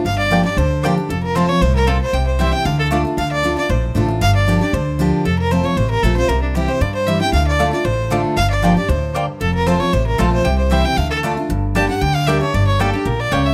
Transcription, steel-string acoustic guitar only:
\new Staff \with { instrumentName = "Steel-string acoustic guitar" } { \time 4/4 \key d \minor \tempo 4 = 231 << { r4 <f bes d' g'>8 <d' g'>8 r4 <f bes d' g'>8 <d' g'>8 | r4 <f a c' f'>8 <c' f'>8 r2 | r4 <e g c' e'>8 <c' e'>8 r4 <d a d' f'>8 <d' f'>8 | r4 <d a d' f'>8 <d' f'>8 r4 <d a d' f'>8 <d' f'>8 |
r4 <f bes d' g'>8 <d' g'>8 r4 <f bes d' g'>4 | r4 <f a c' f'>8 <c' f'>8 r4 <f a c' f'>8 <c' f'>8 | r4 <e g c' e'>8 <c' e'>8 r4 <e g c' e'>8 <c' e'>8 | r4 <d a d' f'>8 <d' f'>8 r4 <d a d' f'>4 |
r4 <f bes d' g'>8 <d' g'>8 r2 | r4 <f a c' f'>8 <c' f'>8 r4 <f a c' f'>4 | r4 <e g c' e'>8 <c' e'>8 r4 <d a d' f'>8 <d' f'>8 | \key g \dorian r4 <g bes d' g'>8 <d' g'>8 r4 <g bes d' g'>8 <d' g'>8 |
r4 <g bes d' g'>8 <d' g'>8 r2 | } \\ { g,2 d2 | f,2 a,4 bes,4 | c2 d2 | d2 a,2 |
g,2 d2 | f,2 c2 | c2 g,2 | d2 a,2 |
g,2 a,4 g,4 | f,2 c2 | c2 d2 | g,2 d2 |
g,2 bes,4 cis4 | } >> }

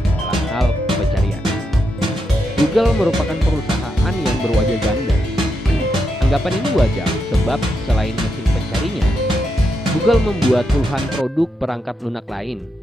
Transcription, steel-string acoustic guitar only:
\new Staff \with { instrumentName = "Steel-string acoustic guitar" } { \time 4/4 \key a \major \tempo 4 = 214 <e, b, e gis d' e'>8 <e gis d' e'>8 <e, b, e gis d' e'>8 <e gis d' e'>8 <e gis d' e'>8 <e gis d' e'>8 <e, b, e gis d' e'>8 <e gis d' e'>8 | <a, e a cis' e'>8 <a cis' e'>8 <a, e a cis' e'>8 <a cis' e'>8 <e a cis' e'>8 <a cis' e'>8 <a, e a cis' e'>8 <a cis' e'>8 | <a, e a cis' e'>8 <a cis' e'>8 <e a cis' e'>8 <a cis' e'>8 <a, e a cis' e'>8 <a cis' e'>8 <e a cis' e'>8 <a cis' e'>8 | <d a d' fis'>8 <a d' fis'>8 <d a d' fis'>8 <a d' fis'>8 <d a d' fis'>8 <a d' fis'>8 <d a d' fis'>8 <a d' fis'>8 |
<a, e a cis' e'>8 <a cis' e'>8 <e a cis' e'>8 <a cis' e'>8 <a, e a cis' e'>8 <a cis' e'>8 <e a cis' e'>8 <a cis' e'>8 | <e, b, e gis d' e'>8 <e gis d' e'>8 <e gis d' e'>8 <e gis d' e'>8 <e, b, e gis d' e'>8 <e gis d' e'>8 <e gis d' e'>8 <e gis d' e'>8 | <a, e a cis' e'>8 <a cis' e'>8 <e a cis' e'>8 <a cis' e'>8 <a, e a cis' e'>8 <a cis' e'>8 <e a cis' e'>8 <a cis' e'>8 | <a, e a cis' e'>8 <a cis' e'>8 <e a cis' e'>8 <a cis' e'>8 <a, e a cis' e'>8 <a cis' e'>8 <e a cis' e'>8 <a cis' e'>8 |
<a, e a cis' e'>8 <a cis' e'>8 <e a cis' e'>8 <a cis' e'>8 <a, e a cis' e'>8 <a cis' e'>8 <e a cis' e'>8 <a cis' e'>8 | <e, b, e gis d' e'>8 <e gis d' e'>8 <e gis d' e'>8 <e gis d' e'>8 <e, b, e gis d' e'>8 <e gis d' e'>8 <e gis d' e'>8 <e gis d' e'>8 | }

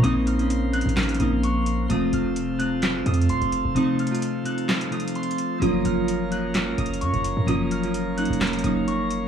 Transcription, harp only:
\new Staff \with { instrumentName = "Harp" } { \time 4/4 \key f \phrygian \tempo 4 = 129 ees'''8 f'''4 ges'''8 f'''8 ees'''8 des'''8 r8 | ees'''8 f'''4 ges'''8 f'''8 ees'''8 c'''8 r8 | ees'''8 f'''4 ges'''8 f'''8 ees'''8 c'''8 r8 | ees'''8 f'''4 ges'''8 f'''8 ees'''8 des'''8 r8 |
ees'''8 f'''4 ges'''8 f'''8 ees'''8 des'''8 r8 | }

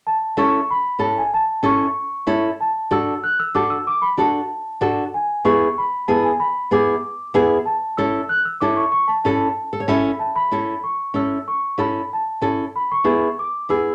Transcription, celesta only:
\new Staff \with { instrumentName = "Celesta" } { \time 4/4 \key a \major \tempo 4 = 189 a''4 cis'''4 b''4 a''8 gis''8 | a''4 cis'''2~ cis'''8 r8 | a''4 e'''4 fis'''8 e'''8 d'''8 e'''8 | d'''8 b''8 a''2~ a''8 r8 |
gis''4 cis'''4 b''4 a''8 gis''8 | b''4 d'''2~ d'''8 r8 | a''4 e'''4 fis'''8 e'''8 d'''8 cis'''8 | cis'''8 a''8 a''2~ a''8 r8 |
a''8 b''4. cis'''4 e'''4 | cis'''4 b''4 a''4. r8 | b''8 cis'''4. d'''4 e'''4 | }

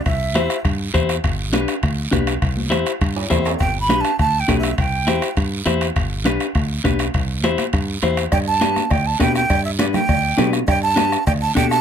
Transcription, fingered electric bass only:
\new Staff \with { instrumentName = "Fingered electric bass" } { \clef bass \time 4/4 \key g \major \tempo 4 = 203 c,4 e,8 r8 g,4 e,4 | g,,4 b,,8 r8 d,4 b,,4 | c,4 e,8 r8 g,4 e,4 | g,,4 b,,8 r8 d,4 b,,4 |
c,4 e,8 r8 g,4 e,4 | g,,4 b,,8 r8 d,4 b,,4 | c,4 e,8 r8 g,4 e,4 | g,2 d,4 b,4 |
g,2 d,4 b,4 | g,2 d,4 b,4 | }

